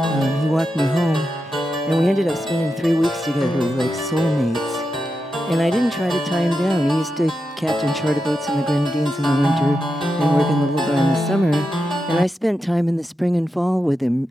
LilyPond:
<<
  \new Staff \with { instrumentName = "Harpsichord" } { \time 4/4 \key d \minor \tempo 4 = 79 << { cis''16 d''8 cis''16 e''16 d''16 cis''8 b'16 d''16 g''8 f''16 e''8 d''16 | c''16 d''8 c''16 e''16 d''16 c''8 bes'16 d''16 g''8 f''16 e''8 d''16 | d''2 e''4. r8 | f''2 a''2 | } \\ { r1 | f'2 d'4 bes8 c'8 | d'16 e'16 f'16 e'16 d'8 c'8 cis'16 d'16 e'16 d'16 cis'16 d'16 e'16 f'16 | d'4 g'4 f'4 e'8 d'8 | } >> }
  \new Staff \with { instrumentName = "Harpsichord" } { \clef bass \time 4/4 \key d \minor a,4 b,8 cis8 d4 a,4 | bes,8 f,8 g,8 a,8 bes,8 c8 d8 c8 | d2 a,4. r8 | d16 e8 d16 f16 e16 d8 cis16 e16 a8 g16 f8 e16 | }
>>